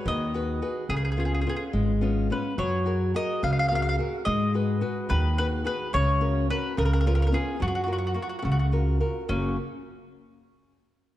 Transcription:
0.00 0.23 F#4 soft
0.00 0.23 G#4 soft
0.00 0.24 B4 medium
0.05 0.60 D#2 medium
0.05 0.60 D#3 medium
0.05 0.87 D#5 medium
0.34 0.61 F#4 medium
0.34 0.61 G#4 soft
0.34 0.61 B4 medium
0.62 0.84 F#4 soft
0.62 0.84 G#4 soft
0.62 0.84 B4 medium
0.89 1.44 C#2 medium
0.89 1.44 C#3 medium
0.89 0.95 G#4 medium
0.97 1.04 G#4 soft
1.05 1.10 G#4 medium
1.12 1.18 G#4 soft
1.17 1.45 B3 soft
1.17 1.46 C#4 soft
1.17 1.46 F4 medium
1.17 1.24 G#4 soft
1.25 1.33 G#4 soft
1.34 1.40 G#4 soft
1.41 1.48 G#4 soft
1.47 1.92 B3 soft
1.47 1.92 C#4 soft
1.47 1.92 F4 soft
1.47 1.55 G#4 medium
1.56 1.64 G#4 medium
1.73 2.29 G#1 medium
1.73 2.29 G#3 medium
2.01 2.29 B3 soft
2.01 2.30 C#4 soft
2.01 2.30 F4 soft
2.30 2.52 B3 soft
2.30 2.53 C#4 soft
2.30 2.54 F4 soft
2.30 2.57 B4 medium
2.58 3.13 F#2 medium
2.58 3.13 F#3 medium
2.58 3.11 C#5 medium
2.86 3.13 F#4 soft
2.86 3.14 G#4 soft
2.86 3.14 A#4 soft
3.14 3.60 F#4 soft
3.14 3.60 G#4 soft
3.14 3.60 A#4 medium
3.14 3.41 D#5 medium
3.43 3.97 C#2 medium
3.43 3.97 C#3 medium
3.43 3.50 F5 medium
3.53 3.58 F5 medium
3.59 3.66 F5 medium
3.68 3.97 F#4 medium
3.68 3.98 G#4 soft
3.68 3.99 A#4 medium
3.68 3.74 F5 medium
3.75 3.81 F5 medium
3.82 3.88 F5 medium
3.89 3.95 F5 medium
3.98 4.21 F#4 soft
3.98 4.21 G#4 soft
3.98 4.21 A#4 medium
4.25 4.81 G#2 medium
4.25 4.80 G#3 medium
4.25 5.05 D#5 medium
4.54 4.80 F#4 soft
4.54 4.80 G#4 soft
4.54 4.81 B4 medium
4.81 5.26 F#4 soft
4.81 5.26 G#4 soft
4.81 5.27 B4 medium
5.09 5.65 D#2 loud
5.09 5.64 D#3 medium
5.09 5.37 B4 medium
5.38 5.63 F#4 soft
5.38 5.64 G#4 soft
5.38 5.46 B4 medium
5.38 5.64 B4 medium
5.64 5.87 F#4 soft
5.64 5.88 G#4 soft
5.64 5.88 B4 medium
5.64 5.92 B4 medium
5.93 6.48 C#2 loud
5.93 6.48 C#3 medium
5.93 6.46 C#5 loud
6.21 6.49 C#4 soft
6.21 6.49 F#4 soft
6.21 6.50 A#4 soft
6.50 6.72 C#4 medium
6.50 6.72 F#4 soft
6.50 6.72 A#4 medium
6.50 6.78 B4 medium
6.77 7.32 C#2 loud
6.77 7.32 C#3 medium
6.77 6.84 A#4 medium
6.85 6.92 A#4 medium
6.93 6.99 A#4 medium
7.01 7.06 A#4 medium
7.06 7.31 B3 soft
7.06 7.31 C#4 soft
7.06 7.32 F4 medium
7.06 7.14 A#4 medium
7.15 7.21 A#4 medium
7.22 7.26 A#4 medium
7.27 7.33 A#4 medium
7.32 7.54 B3 soft
7.32 7.54 C#4 soft
7.32 7.55 F4 medium
7.32 7.62 G#4 medium
7.60 8.16 F#2 medium
7.60 8.15 F#3 medium
7.60 7.66 F#4 medium
7.68 7.74 F#4 soft
7.75 7.82 F#4 medium
7.84 8.14 F4 soft
7.84 7.90 F#4 soft
7.84 8.14 F#4 soft
7.88 8.14 A#4 soft
7.93 7.97 F#4 medium
7.98 8.05 F#4 soft
8.07 8.13 F#4 soft
8.14 8.61 F4 soft
8.14 8.20 F#4 soft
8.14 8.61 F#4 soft
8.14 8.61 A#4 soft
8.22 8.28 F#4 medium
8.29 8.35 F#4 soft
8.39 8.98 C#3 medium
8.39 8.44 F#4 soft
8.45 9.00 C#2 medium
8.45 8.50 F#4 soft
8.52 8.58 F#4 medium
8.59 8.66 F#4 soft
8.72 8.99 F4 soft
8.72 8.99 F#4 soft
8.72 9.00 A#4 medium
9.00 9.23 F4 soft
9.00 9.23 F#4 soft
9.00 9.23 A#4 medium
9.29 9.56 F#1 medium
9.29 9.55 F#2 medium
9.29 9.55 C#3 soft
9.29 9.56 F#3 soft
9.29 9.56 A#3 medium
9.29 9.56 C#4 medium

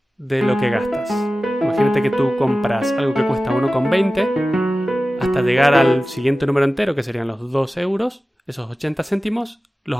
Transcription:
0.41 0.69 G#3 medium
0.41 0.69 G#4 medium
0.75 0.89 B3 medium
0.75 0.89 B4 medium
0.92 1.06 E4 medium
0.92 1.06 E5 medium
1.10 1.38 G#3 medium
1.10 1.38 G#4 medium
1.43 1.58 B3 medium
1.43 1.58 B4 medium
1.61 1.75 E3 medium
1.61 1.75 E4 medium
1.78 2.06 G#3 medium
1.78 2.06 G#4 medium
2.13 2.41 B3 medium
2.13 2.41 B4 medium
2.47 2.75 G#3 medium
2.47 2.75 G#4 medium
2.81 3.09 C#4 medium
2.81 3.10 C#5 medium
3.15 3.44 A3 medium
3.15 3.44 A4 medium
3.50 3.64 C#4 medium
3.50 3.64 C#5 medium
3.67 3.81 E4 medium
3.67 3.82 E5 medium
3.85 4.13 A3 medium
3.85 4.13 A4 medium
4.19 4.33 B3 medium
4.19 4.33 B4 medium
4.36 4.50 D#3 medium
4.36 4.50 D#4 medium
4.53 4.82 F#3 medium
4.53 4.82 F#4 medium
4.88 5.16 B3 medium
4.88 5.16 B4 medium
5.22 5.51 F#3 medium
5.22 5.51 F#4 medium
5.57 5.71 B3 medium
5.57 5.71 B4 medium
5.74 5.90 E3 medium
5.74 5.91 B3 medium
5.74 5.91 E4 medium
5.74 5.91 G#4 medium
5.74 5.91 B4 medium
5.74 5.91 E5 medium

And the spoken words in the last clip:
de lo que gastas. Imagínate que tú compras algo que cuesta 1,20 hasta llegar al siguiente número entero, que serían los 2 euros, esos 80 céntimos, los